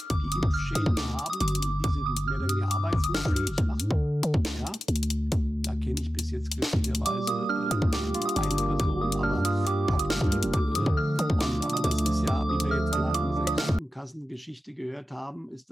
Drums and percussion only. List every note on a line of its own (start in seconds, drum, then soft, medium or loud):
0.10 kick loud
0.10 closed hi-hat medium
0.32 closed hi-hat medium
0.43 kick loud
0.75 closed hi-hat medium
0.86 kick medium
0.97 snare loud
0.97 closed hi-hat medium
1.19 closed hi-hat soft
1.26 closed hi-hat soft
1.33 closed hi-hat medium
1.41 closed hi-hat medium
1.48 closed hi-hat medium
1.55 closed hi-hat medium
1.62 closed hi-hat medium
1.84 kick loud
1.84 closed hi-hat medium
2.17 closed hi-hat medium
2.49 closed hi-hat medium
2.71 closed hi-hat medium
2.93 kick medium
3.04 closed hi-hat medium
3.14 snare loud
3.25 kick medium
3.36 closed hi-hat medium
3.47 closed hi-hat medium
3.58 kick loud
3.58 closed hi-hat medium
3.80 closed hi-hat medium
3.91 kick loud
4.23 closed hi-hat medium
4.34 kick medium
4.45 snare loud
4.45 closed hi-hat medium
4.67 closed hi-hat soft
4.74 closed hi-hat soft
4.81 closed hi-hat medium
4.88 closed hi-hat medium
4.96 closed hi-hat medium
5.03 closed hi-hat medium
5.10 closed hi-hat medium
5.32 kick loud
5.32 closed hi-hat medium
5.64 closed hi-hat medium
5.97 closed hi-hat medium
6.19 closed hi-hat medium
6.52 closed hi-hat medium
6.62 snare loud
6.73 kick medium
6.84 closed hi-hat medium
6.95 closed hi-hat medium
7.06 closed hi-hat medium
7.27 closed hi-hat medium
7.71 closed hi-hat medium
7.82 kick medium
7.93 snare loud
7.93 closed hi-hat medium
8.14 closed hi-hat soft
8.22 closed hi-hat soft
8.29 closed hi-hat medium
8.36 closed hi-hat medium
8.43 closed hi-hat medium
8.51 closed hi-hat medium
8.58 closed hi-hat medium
8.80 kick loud
8.80 closed hi-hat medium
9.12 closed hi-hat medium
9.45 closed hi-hat medium
9.67 closed hi-hat medium
9.88 kick medium
9.99 closed hi-hat medium
10.10 snare loud
10.21 kick medium
10.32 closed hi-hat medium
10.43 closed hi-hat medium
10.54 kick loud
10.54 closed hi-hat medium
10.75 closed hi-hat medium
10.86 kick loud
11.19 closed hi-hat medium
11.30 kick medium
11.41 snare loud
11.41 closed hi-hat medium
11.62 closed hi-hat soft
11.70 closed hi-hat soft
11.77 closed hi-hat medium
11.84 closed hi-hat medium
11.91 closed hi-hat medium
11.98 closed hi-hat medium
12.06 closed hi-hat medium
12.27 kick loud
12.27 closed hi-hat medium
12.60 closed hi-hat medium
12.93 closed hi-hat medium
13.14 closed hi-hat medium
13.47 cross-stick medium
13.47 closed hi-hat medium
13.58 snare loud
13.69 kick medium